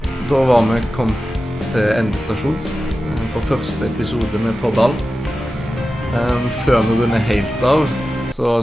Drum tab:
CC |----------------|----------------|----------------|x---------------|
HH |o---o---o---o---|o---o---o---o---|o---o-----------|----o---o---o---|
SD |----o-------o---|----o-------o---|----o---o-------|----o-------o---|
T1 |----------------|----------------|----------oo----|----------------|
T2 |----------------|----------------|------------o---|----------------|
FT |----------------|----------------|--------------oo|----------------|
BD |o-----o-o-o-----|o-----o-o-o-----|o-----o-o-------|o--o----o-------|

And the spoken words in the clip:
da var vi kommet til endestasjon eh, for første episode med På ball. Eh, før vi runder helt av, så